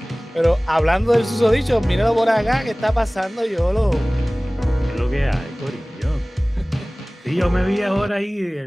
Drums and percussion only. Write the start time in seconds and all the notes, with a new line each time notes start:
0.10 snare, ride
0.44 kick, ride
0.79 kick, ride
1.14 snare, ride
1.49 ride
1.68 snare
1.83 kick, ride
2.18 ride
2.36 snare
2.52 snare, ride
2.87 kick, ride
3.22 ride
3.58 kick, ride
3.77 kick
3.92 snare, ride
4.12 snare
4.27 ride
4.62 kick, ride
4.82 snare
4.97 kick, ride
5.32 snare, ride
5.67 snare, ride
6.02 kick, ride
6.37 kick, ride
6.72 snare, ride
7.07 ride
7.26 snare
7.41 kick, ride
7.76 ride
7.96 snare